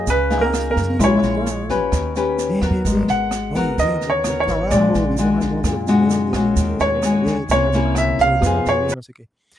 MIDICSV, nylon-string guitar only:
0, 0, Header, 1, 2, 480
1, 0, Start_track
1, 0, Key_signature, -6, "minor"
1, 0, Tempo, 464037
1, 1038, Time_signature, 4, 2, 24, 8
1, 9248, End_track
2, 0, Start_track
2, 0, Title_t, "Nylon-string guitar"
2, 0, Program_c, 0, 24
2, 77, Note_on_c, 0, 49, 49
2, 314, Note_on_c, 0, 58, 66
2, 318, Note_on_c, 0, 63, 64
2, 323, Note_on_c, 0, 68, 65
2, 997, Note_off_c, 0, 58, 0
2, 999, Note_off_c, 0, 63, 0
2, 1001, Note_off_c, 0, 68, 0
2, 1013, Note_off_c, 0, 49, 0
2, 1035, Note_on_c, 0, 46, 54
2, 1035, Note_on_c, 0, 56, 52
2, 1038, Note_on_c, 0, 61, 51
2, 1040, Note_on_c, 0, 64, 59
2, 1512, Note_off_c, 0, 56, 0
2, 1513, Note_off_c, 0, 61, 0
2, 1515, Note_off_c, 0, 64, 0
2, 1752, Note_on_c, 0, 61, 56
2, 1755, Note_on_c, 0, 67, 52
2, 1761, Note_on_c, 0, 71, 60
2, 1972, Note_off_c, 0, 46, 0
2, 1988, Note_on_c, 0, 51, 51
2, 2196, Note_off_c, 0, 61, 0
2, 2197, Note_off_c, 0, 67, 0
2, 2200, Note_off_c, 0, 71, 0
2, 2239, Note_on_c, 0, 61, 56
2, 2241, Note_on_c, 0, 67, 56
2, 2245, Note_on_c, 0, 71, 58
2, 2679, Note_off_c, 0, 67, 0
2, 2680, Note_off_c, 0, 61, 0
2, 2682, Note_off_c, 0, 71, 0
2, 2714, Note_on_c, 0, 59, 51
2, 2721, Note_on_c, 0, 66, 50
2, 2726, Note_on_c, 0, 70, 50
2, 2928, Note_off_c, 0, 51, 0
2, 2961, Note_on_c, 0, 56, 53
2, 3396, Note_off_c, 0, 59, 0
2, 3401, Note_off_c, 0, 66, 0
2, 3402, Note_off_c, 0, 70, 0
2, 3675, Note_on_c, 0, 59, 51
2, 3678, Note_on_c, 0, 66, 59
2, 3683, Note_on_c, 0, 70, 65
2, 3895, Note_off_c, 0, 56, 0
2, 3918, Note_on_c, 0, 51, 49
2, 4358, Note_off_c, 0, 59, 0
2, 4358, Note_off_c, 0, 66, 0
2, 4361, Note_off_c, 0, 70, 0
2, 4412, Note_on_c, 0, 59, 49
2, 4416, Note_on_c, 0, 66, 48
2, 4421, Note_on_c, 0, 70, 52
2, 4853, Note_off_c, 0, 51, 0
2, 4866, Note_off_c, 0, 59, 0
2, 4866, Note_off_c, 0, 66, 0
2, 4867, Note_off_c, 0, 70, 0
2, 4882, Note_on_c, 0, 46, 51
2, 4882, Note_on_c, 0, 56, 53
2, 4889, Note_on_c, 0, 62, 45
2, 4895, Note_on_c, 0, 66, 58
2, 5320, Note_off_c, 0, 56, 0
2, 5321, Note_off_c, 0, 62, 0
2, 5327, Note_off_c, 0, 66, 0
2, 5363, Note_on_c, 0, 56, 48
2, 5368, Note_on_c, 0, 66, 50
2, 5372, Note_on_c, 0, 62, 50
2, 5816, Note_off_c, 0, 46, 0
2, 5844, Note_on_c, 0, 46, 53
2, 6041, Note_off_c, 0, 56, 0
2, 6044, Note_off_c, 0, 66, 0
2, 6046, Note_off_c, 0, 62, 0
2, 6085, Note_on_c, 0, 56, 65
2, 6090, Note_on_c, 0, 66, 66
2, 6092, Note_on_c, 0, 62, 57
2, 6523, Note_off_c, 0, 56, 0
2, 6524, Note_off_c, 0, 62, 0
2, 6525, Note_off_c, 0, 66, 0
2, 6571, Note_on_c, 0, 56, 54
2, 6575, Note_on_c, 0, 61, 56
2, 6578, Note_on_c, 0, 66, 63
2, 6777, Note_off_c, 0, 46, 0
2, 6812, Note_on_c, 0, 51, 51
2, 7275, Note_off_c, 0, 61, 0
2, 7276, Note_off_c, 0, 56, 0
2, 7280, Note_off_c, 0, 66, 0
2, 7287, Note_on_c, 0, 56, 54
2, 7291, Note_on_c, 0, 61, 47
2, 7292, Note_on_c, 0, 66, 48
2, 7605, Note_off_c, 0, 61, 0
2, 7606, Note_off_c, 0, 56, 0
2, 7607, Note_off_c, 0, 66, 0
2, 7741, Note_off_c, 0, 51, 0
2, 7776, Note_on_c, 0, 48, 47
2, 7778, Note_on_c, 0, 58, 53
2, 7782, Note_on_c, 0, 61, 52
2, 7784, Note_on_c, 0, 64, 56
2, 7909, Note_off_c, 0, 58, 0
2, 7910, Note_off_c, 0, 61, 0
2, 7912, Note_off_c, 0, 64, 0
2, 8008, Note_on_c, 0, 58, 62
2, 8011, Note_on_c, 0, 61, 66
2, 8017, Note_on_c, 0, 64, 59
2, 8685, Note_off_c, 0, 58, 0
2, 8686, Note_off_c, 0, 61, 0
2, 8689, Note_off_c, 0, 64, 0
2, 8704, Note_off_c, 0, 48, 0
2, 8739, Note_on_c, 0, 53, 49
2, 8741, Note_on_c, 0, 59, 51
2, 8743, Note_on_c, 0, 63, 53
2, 8751, Note_on_c, 0, 68, 59
2, 9248, Note_off_c, 0, 53, 0
2, 9248, Note_off_c, 0, 59, 0
2, 9248, Note_off_c, 0, 63, 0
2, 9248, Note_off_c, 0, 68, 0
2, 9248, End_track
0, 0, End_of_file